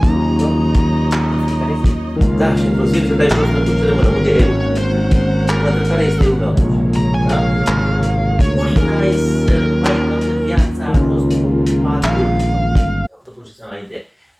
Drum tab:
HH |xxxxxx|xxxxxx|xxxxxx|xxxxxx|
CP |---x--|---x--|---x--|---x--|
BD |o-o--o|o----o|o-o--o|o----o|

HH |xxxxxx|xxxxxx|
CP |---x--|---x--|
BD |o-o--o|o----o|